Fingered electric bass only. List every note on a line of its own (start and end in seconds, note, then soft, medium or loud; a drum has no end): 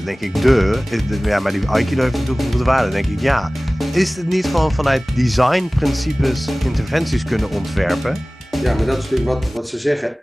0.22 muted fingered electric bass stroke soft
0.34 0.44 D#2 loud
0.48 0.58 C#2 medium
0.60 0.71 C#2 loud
0.73 0.83 G#1 loud
0.99 1.19 C#2 medium
1.63 1.73 C#2 medium
1.76 1.96 F2 medium
2.02 2.12 B1 loud
2.14 2.44 C#2 medium
2.53 2.73 D#2 medium
2.78 3.28 D#2 medium
3.42 4.12 D#2 medium
4.31 muted fingered electric bass stroke soft
4.44 4.54 D#2 medium
4.57 4.67 C#2 medium
4.70 4.80 C#2 medium
4.82 4.92 G#1 loud
5.09 5.28 C#2 medium
5.72 5.82 C#2 medium
5.85 6.08 B1 medium
6.11 6.34 C#2 medium
6.36 6.59 D#2 medium
6.61 6.82 D#2 medium
6.88 7.37 D#2 medium
7.51 8.21 D#2 medium
8.40 muted fingered electric bass stroke soft
8.54 8.64 D#2 medium
8.66 8.76 C#2 loud
8.79 8.89 C#2 loud
8.91 9.01 G#1 loud
9.17 9.37 C#2 medium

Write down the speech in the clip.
Denk ik, de, is ja, maar die Aikido heeft de toegevoegde waarde. Denk ik, ja. Is het niet gewoon vanuit designprincipes interventies kunnen ontwerpen? Ja, maar dat is natuurlijk wat, wat ze zeggen.